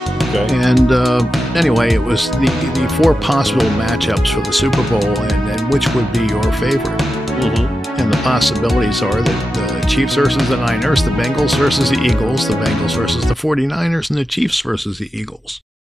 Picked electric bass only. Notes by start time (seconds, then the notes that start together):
0.06 F#1
0.21 B1
0.35 B1
0.49 B1
0.63 B1
0.77 B1
0.91 B1
1.20 B1
1.34 B1
1.48 B1
1.62 B1
1.76 B1
1.90 E2
2.05 B1
2.33 B1
2.47 E2
2.61 E2
2.76 E2
2.90 E2
3.04 G#2
3.18 G#2
3.46 G#2
3.60 E2
3.74 E2
3.88 E2
4.03 E2
4.17 B1
4.31 B1
4.59 F#1
4.73 B1
4.88 B1
5.02 B1
5.16 B1
5.30 B1
5.44 B1
5.72 B1
5.86 B1
6.01 B1
6.15 B1
6.29 B1
6.43 D2
6.57 A1
6.85 A1
7.00 D2
7.14 D2
7.28 D2
7.42 D2
7.56 F#2
7.71 F#2
7.99 F#2
8.13 D2
8.27 D2
8.41 D2
8.55 D2
8.70 B1
8.84 B1
9.12 F#1
9.26 B1
9.40 B1
9.55 B1
9.69 B1
9.83 B1
9.97 B1
10.25 B1
10.39 B1
10.54 B1
10.68 B1
10.82 B1
10.96 E2
11.10 B1
11.38 B1
11.53 E2
11.67 E2
11.81 E2
11.95 E2
12.09 G#2
12.23 G#2
12.52 G#2
12.66 E2
12.80 E2
12.94 E2
13.08 E2
13.23 B1